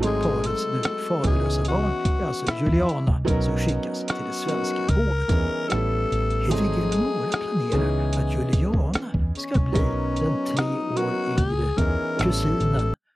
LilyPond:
<<
  \new Staff \with { instrumentName = "Tenor saxophone" } { \time 4/4 \key cis \dorian \tempo 4 = 74 gis'8 a'4 gis'8 fis'4 e'8. r16 | r4 fis'4 ais'4 a'4 | gis'2. r8 cis'8~ | cis'4 dis'8 fis'8 gis'8 ais'8 a'4 | }
  \new Staff \with { instrumentName = "Grand piano" } { \time 4/4 \key cis \dorian <fis gis a bis dis'>4. <e b cis' dis' gis'>2 r8 | <fis b cis' dis' ais'>4. <fis b cis' dis' ais'>8 r8 <e b cis' dis' gis'>8 <g b cis' e' a'>4 | <fis a bis dis' gis'>4. <dis e b cis' dis' gis'>2 r8 | <fis b cis' dis' ais'>4. <fis b cis' dis' ais'>8 r8 <e b cis' dis' gis'>8 <g b cis' e' a'>4 | }
  \new Staff \with { instrumentName = "Fingered electric bass" } { \clef bass \time 4/4 \key cis \dorian gis,,8. r8. cis,4 r8. e,16 r16 c,16 | b,,8. r4 r16 cis,8 e,16 r16 a,,8 a,,8 | gis,,8. r8. cis,4 r8. e,16 r16 c,16 | b,,8. r4 r16 cis,8 e,16 r16 a,,8 a,,8 | }
  \new DrumStaff \with { instrumentName = "Drums" } \drummode { \time 4/4 hh16 hh16 hh8 <hh ss>8 <hh bd>16 ss16 hh8 <hh bd>16 ss16 <hh ss>16 bd16 hh16 bd16 | <hh bd>8 hh8 <hh ss>8 hh8 <hh bd>8 <hh bd>8 <hh ss>8 hh16 hh16 | hh8 hh8 <hh ss>8 hh8 hh8 <hh bd>16 bd16 <hh ss>16 bd16 hh16 <hh bd>16 | <hh bd>8 hh8 <hh ss>8 hh8 <hh bd>8 <hh bd>8 <hh ss>8 hh16 hh16 | }
>>